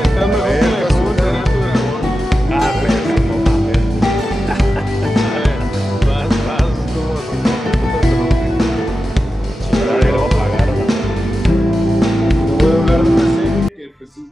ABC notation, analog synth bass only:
X:1
M:4/4
L:1/16
Q:"Swing 16ths" 1/4=105
K:G
V:1 name="Analog synth bass" clef=bass
B,,,3 A,,,2 z B,,,2 B,,2 B,,,4 F,,,2 | G,,,3 A,,,2 z G,,,2 G,,2 A,,,4 F,,,2 | G,,,3 A,,,2 z G,,,2 G,,2 G,,,4 B,,,2- | B,,,3 C,,2 z B,,,2 B,,2 B,,,4 F,,,2 |
G,,,3 F,,,2 z G,,,2 G,,2 G,,2 z G,,, F,,, G,,, | A,,,6 G,,,2 A,,,2 B,,,4 G,,,2 |]